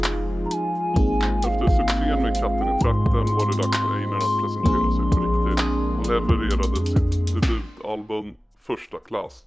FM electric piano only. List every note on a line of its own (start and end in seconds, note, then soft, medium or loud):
0.00 0.91 G#3 medium
0.00 0.92 C4 medium
0.00 0.92 D#4 medium
0.00 0.93 F4 medium
0.00 0.97 G#4 medium
0.94 4.60 G#3 medium
0.94 4.61 A#3 medium
0.94 4.62 C4 medium
0.94 4.62 D#4 medium
0.99 4.63 G#4 medium
4.63 7.37 F3 medium
4.63 7.38 A#3 medium
4.63 7.38 C4 medium
4.63 7.39 D4 medium
4.68 7.40 G#4 medium